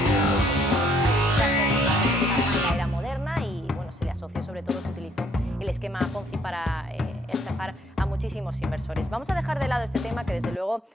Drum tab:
SD |----o-------oooo|------------o---|----o-------o---|------------o---|
T2 |----------o-----|----o-o--------o|----------o-----|----o-o--------o|
FT |ooooo---o--o----|o---o-o---o--o--|o---o-o---o--o--|o---o-o---o--o--|
BD |o-o---o-o-------|o-------o-------|o-o-----o-------|o-------o-----o-|